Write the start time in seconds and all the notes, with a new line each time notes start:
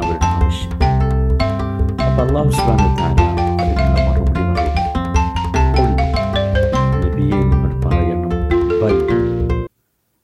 Already playing: F3 F4 C5 D5
0.02 F2 A5
0.11 djembe tone
0.21 F2 C4 A5
0.31 djembe slap
0.41 C5, djembe tone, djembe bass
0.61 F2
0.71 djembe slap, djembe tone
0.80 C2 C3 G5, djembe bass
1.00 A4, djembe tone
1.11 djembe slap
1.20 djembe slap
1.30 djembe tone, djembe bass
1.40 G2 C4 E5
1.49 djembe slap
1.59 G4, djembe slap, djembe tone
1.79 djembe bass
1.89 djembe slap, djembe tone
1.98 C2 C4 E5
2.18 A4, djembe tone
2.29 djembe slap, djembe bass
2.38 C2
2.48 djembe tone
2.53 A5
2.57 C2 G3 G5
2.68 djembe slap
2.78 G4 A5, djembe tone, djembe bass
2.97 C2 A#5
3.08 djembe tone
3.17 F2 F3 A5, djembe bass
3.37 D5 G5, djembe tone
3.47 djembe slap
3.57 F5, djembe slap
3.67 djembe tone, djembe bass
3.76 C2 F4 E5
3.87 djembe slap
3.96 C5 E5, djembe slap, djembe tone
4.17 djembe bass
4.27 djembe slap, djembe tone
4.35 F2 F4
4.55 D5 F5, djembe tone
4.66 djembe slap, djembe bass
4.74 F2 G5
4.86 djembe tone
4.95 F2 C4
5.05 djembe slap
5.14 C5 A5, djembe bass
5.34 F2 A#5
5.44 djembe slap, djembe tone
5.54 C2 C3 A5, djembe bass
5.74 A4 G5, djembe tone
5.84 djembe slap
5.94 djembe slap
5.98 F5
6.04 djembe slap, djembe tone, djembe bass
6.13 G2 C4 E5
6.23 djembe slap
6.33 G4 D5, djembe tone
6.53 C5, djembe slap, djembe bass
6.63 djembe slap, djembe tone
6.72 C2 C4 C6, djembe slap
6.82 djembe slap
6.92 A4, djembe tone
7.02 djembe slap, djembe bass
7.12 C2, djembe slap
7.22 djembe slap, djembe tone
7.31 C2 G3
7.42 djembe slap
7.52 G4, djembe tone, djembe bass
7.71 C2
7.82 djembe slap, djembe tone
7.91 F2 F3, djembe slap, djembe bass
8.02 djembe tone
8.30 A4, djembe tone
8.42 djembe slap, djembe bass
8.50 F2 C4 F4
8.61 djembe slap, djembe tone
8.70 A4
8.89 F4 G4, djembe tone
9.00 djembe slap
9.09 A#1 A#2 F4
9.20 djembe slap, djembe tone
9.40 djembe bass
9.49 C5, djembe slap, djembe tone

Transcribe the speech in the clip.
അവരുടെ ആവശ്യം. അപ്പോൾ അള്ളാഹു സുബാനു താല അതിനുള്ള മറുപടി പറയുകയാണ്. ഉൽ നബിയെ നിങ്ങൾ പറയണം ബൽ.